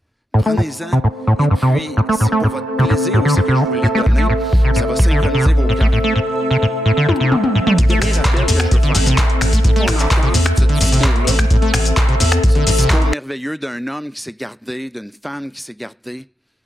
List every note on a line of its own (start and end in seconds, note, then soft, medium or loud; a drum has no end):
0.34 0.41 A2 medium
0.34 13.13 C4 medium
0.46 0.55 A3 medium
0.57 0.61 A2 medium
0.78 13.13 A4 medium
0.92 0.99 C3 medium
1.04 1.08 A2 medium
1.27 1.34 A2 medium
1.39 1.48 D3 medium
1.50 1.54 G2 medium
1.62 1.75 C3 medium
1.74 1.78 E3 medium
1.80 13.13 E5 medium
1.97 2.01 A2 medium
2.09 2.15 A3 medium
2.20 2.27 A2 medium
2.32 2.41 A3 medium
2.43 2.47 A2 medium
2.78 2.85 C3 medium
2.90 2.94 A2 medium
3.13 3.20 A2 medium
3.25 3.35 D3 medium
3.37 3.40 G2 medium
3.48 3.61 C3 medium
3.60 3.64 E3 medium
3.83 3.87 A2 medium
3.95 4.01 A3 medium
4.06 4.13 A2 medium
4.06 kick loud
4.18 4.27 A3 medium
4.30 4.33 A2 medium
4.53 kick loud
4.64 4.71 C3 medium
4.76 4.80 A2 medium
4.99 5.06 A2 medium
4.99 kick loud
5.11 5.21 D3 medium
5.23 5.26 G2 medium
5.34 5.47 C3 medium
5.46 5.50 E3 medium
5.46 kick loud
5.69 5.73 A2 medium
5.81 5.87 A3 medium
5.81 kick medium
5.92 5.99 A2 medium
6.04 6.14 A3 medium
6.16 6.19 A2 medium
6.51 6.57 C3 medium
6.62 6.66 A2 medium
6.85 6.92 A2 medium
6.97 7.07 D3 medium
7.09 7.12 G2 medium
7.09 high tom medium
7.20 7.33 C3 medium
7.32 7.36 E3 medium
7.32 mid tom medium
7.44 mid tom medium
7.55 7.59 A2 medium
7.67 7.73 A3 medium
7.67 mid tom medium
7.78 7.85 A2 medium
7.78 kick loud
7.78 closed hi-hat medium
7.78 shaker soft
7.90 8.00 A3 medium
7.90 closed hi-hat soft
8.02 8.20 A1 loud
8.02 8.05 A2 medium
8.02 finger snap medium
8.02 open hi-hat medium
8.02 shaker medium
8.13 closed hi-hat medium
8.13 shaker soft
8.25 kick loud
8.25 clap loud
8.25 closed hi-hat medium
8.25 shaker soft
8.37 8.43 C3 medium
8.37 closed hi-hat soft
8.48 8.67 E2 medium
8.48 8.52 A2 medium
8.48 open hi-hat loud
8.48 shaker medium
8.60 finger snap medium
8.60 closed hi-hat soft
8.60 shaker soft
8.71 8.78 A2 medium
8.71 kick loud
8.71 closed hi-hat medium
8.71 shaker soft
8.83 8.93 D3 medium
8.83 closed hi-hat soft
8.95 9.13 A1 loud
8.95 8.98 G2 medium
8.95 open hi-hat loud
8.95 shaker medium
9.06 9.19 C3 medium
9.06 closed hi-hat medium
9.06 shaker soft
9.18 9.22 E3 medium
9.18 kick loud
9.18 clap loud
9.18 closed hi-hat medium
9.18 shaker soft
9.30 closed hi-hat soft
9.41 9.60 A1 loud
9.41 9.45 A2 medium
9.41 finger snap medium
9.41 open hi-hat loud
9.41 shaker medium
9.53 9.59 A3 medium
9.53 kick medium
9.53 closed hi-hat medium
9.53 shaker soft
9.64 9.71 A2 medium
9.64 kick loud
9.64 closed hi-hat medium
9.64 shaker soft
9.76 9.86 A3 medium
9.76 closed hi-hat soft
9.88 10.06 A1 loud
9.88 9.91 A2 medium
9.88 finger snap medium
9.88 open hi-hat loud
9.88 shaker medium
9.99 clap soft
9.99 closed hi-hat soft
9.99 shaker soft
10.11 kick loud
10.11 clap loud
10.11 closed hi-hat soft
10.11 shaker soft
10.23 10.29 C3 medium
10.23 closed hi-hat soft
10.34 10.53 E2 medium
10.34 10.38 A2 medium
10.34 open hi-hat loud
10.34 shaker medium
10.46 finger snap medium
10.46 closed hi-hat soft
10.46 shaker soft
10.57 10.64 A2 medium
10.57 kick loud
10.57 closed hi-hat medium
10.57 shaker soft
10.69 10.79 D3 medium
10.69 closed hi-hat soft
10.81 10.99 A1 loud
10.81 10.85 G2 medium
10.81 open hi-hat loud
10.81 shaker medium
10.92 11.05 C3 medium
10.92 open hi-hat medium
10.92 shaker soft
11.04 11.08 E3 medium
11.04 kick loud
11.04 clap loud
11.04 closed hi-hat medium
11.04 shaker soft
11.16 closed hi-hat soft
11.27 11.46 A1 loud
11.27 11.31 A2 medium
11.27 open hi-hat loud
11.27 shaker medium
11.39 11.45 A3 medium
11.39 finger snap medium
11.39 kick medium
11.39 closed hi-hat medium
11.39 shaker soft
11.50 11.57 A2 medium
11.50 kick loud
11.50 closed hi-hat medium
11.50 shaker soft
11.62 11.72 A3 medium
11.62 closed hi-hat soft
11.74 11.92 A1 loud
11.74 11.78 A2 medium
11.74 finger snap medium
11.74 open hi-hat loud
11.74 shaker medium
11.85 closed hi-hat medium
11.85 shaker soft
11.97 kick loud
11.97 clap loud
11.97 closed hi-hat soft
11.97 shaker soft
12.09 12.15 C3 medium
12.09 closed hi-hat soft
12.20 12.39 E2 medium
12.20 12.24 A2 medium
12.20 open hi-hat loud
12.20 shaker medium
12.32 finger snap medium
12.32 shaker soft
12.43 12.50 A2 medium
12.43 kick loud
12.43 closed hi-hat medium
12.43 shaker soft
12.55 12.65 D3 medium
12.55 closed hi-hat soft
12.67 12.85 A1 loud
12.67 12.71 G2 medium
12.67 open hi-hat loud
12.67 shaker medium
12.78 12.92 C3 medium
12.78 closed hi-hat soft
12.78 shaker soft
12.90 12.94 E3 medium
12.90 kick loud
12.90 clap loud
12.90 closed hi-hat soft
12.90 shaker soft
13.02 closed hi-hat soft